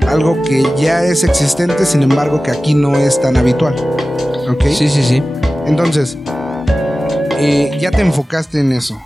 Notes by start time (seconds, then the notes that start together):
0.01 D2 D3 E3 A3 C#4 F#4 A4, kick, closed hi-hat
0.44 closed hi-hat
0.64 E2, cross-stick
0.85 closed hi-hat
1.27 D2 C#5, kick, closed hi-hat
1.68 D3 E3 A3 C#4 F#4 B4, closed hi-hat
2.10 E2 A4, cross-stick, closed hi-hat
2.53 closed hi-hat
2.93 C2 E3 D4 C5, closed hi-hat
3.34 C2 C3 E3 B3 D4 B4, kick, closed hi-hat
3.76 C2, closed hi-hat
3.99 cross-stick
4.18 closed hi-hat
4.60 C2, kick, closed hi-hat
5.01 C3 E3 B3 D4, closed hi-hat
5.43 E2, kick, cross-stick, closed hi-hat
5.85 cross-stick, closed hi-hat
6.25 C#2 E3 B3 D4, closed hi-hat
6.66 D2 D3 E3 A3 C#4 F#4 C#5, kick, closed hi-hat
7.09 closed hi-hat
7.31 E2, cross-stick
7.51 closed hi-hat
7.93 D2 E5, kick, closed hi-hat